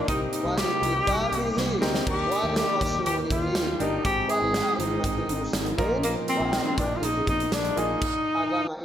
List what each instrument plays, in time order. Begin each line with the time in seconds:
Already playing: analog synth pad A#3, grand piano D#4 F4 A#4
0.08 picked electric bass C2, grand piano C3 C4 D#4 G4 A#4, analog synth pad C3 G3 D#4, tenor saxophone D#4, kick, closed hi-hat
0.33 tenor saxophone D#4, closed hi-hat
0.45 picked electric bass C2
0.58 tenor saxophone G4, snare, closed hi-hat
0.82 picked electric bass C2, closed hi-hat
1.07 picked electric bass C2, kick, closed hi-hat
1.32 picked electric bass C2, closed hi-hat
1.57 picked electric bass C2, snare
1.81 picked electric bass D2, grand piano C4 D#4 G4 A#4, snare
1.94 snare
2.06 picked electric bass D#2, analog synth pad D#3 A#3 D5 G5, grand piano D#3 D4 D#4 G4 A#4, tenor saxophone G4, kick, crash
2.32 closed hi-hat
2.44 picked electric bass D#2
2.56 tenor saxophone G4, snare, closed hi-hat
2.81 picked electric bass D#2, kick, closed hi-hat
3.06 picked electric bass D#2, tenor saxophone G4, closed hi-hat
3.31 picked electric bass D#2, tenor saxophone F4, kick, closed hi-hat
3.55 picked electric bass D#2, snare, closed hi-hat
3.80 picked electric bass G1, grand piano D4 D#4 G4 A#4, tenor saxophone D#4, closed hi-hat
4.04 picked electric bass G#1, grand piano G#2 C4 D#4 G#4 G5, analog synth pad G#3 C4, tenor saxophone G4, kick, closed hi-hat
4.29 tenor saxophone G#4, closed hi-hat
4.42 picked electric bass G#1
4.54 snare, closed hi-hat
4.79 picked electric bass G#1, tenor saxophone D#4, closed hi-hat
5.04 picked electric bass G#1, kick, closed hi-hat
5.28 picked electric bass G#1, closed hi-hat
5.53 picked electric bass G#1, snare, closed hi-hat
5.66 closed hi-hat
5.78 picked electric bass A#1, grand piano A#2 A#3 D#4 F4 A#4, analog synth pad F3 A#3 D#4, kick, closed hi-hat
6.03 tenor saxophone A#3, closed hi-hat
6.28 tenor saxophone C4, closed hi-hat
6.40 picked electric bass A#1
6.53 snare, closed hi-hat
6.78 picked electric bass A#1, tenor saxophone D4, kick, closed hi-hat
6.96 tenor saxophone F4
7.02 picked electric bass A#1, tenor saxophone D#4, closed hi-hat
7.27 picked electric bass A#1, tenor saxophone D#4, kick, closed hi-hat
7.40 closed hi-hat
7.52 picked electric bass A#1, tenor saxophone D4, snare, closed hi-hat
7.65 closed hi-hat
7.76 picked electric bass A#1, grand piano A#3 D#4 F4 G#4, tenor saxophone D#4, closed hi-hat
8.02 kick, crash